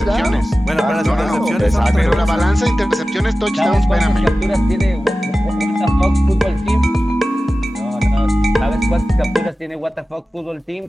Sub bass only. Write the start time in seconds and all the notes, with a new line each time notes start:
Already playing: D#1
0.26 G#1
0.53 G#1
1.60 C#2
2.01 G#1
2.39 C#2
3.73 G#1
4.16 D#1
4.54 G#1
4.80 G#1
5.88 C#2
6.30 G#1
6.68 C#2
8.02 G#1
8.44 D#1
8.83 G#1
9.09 G#1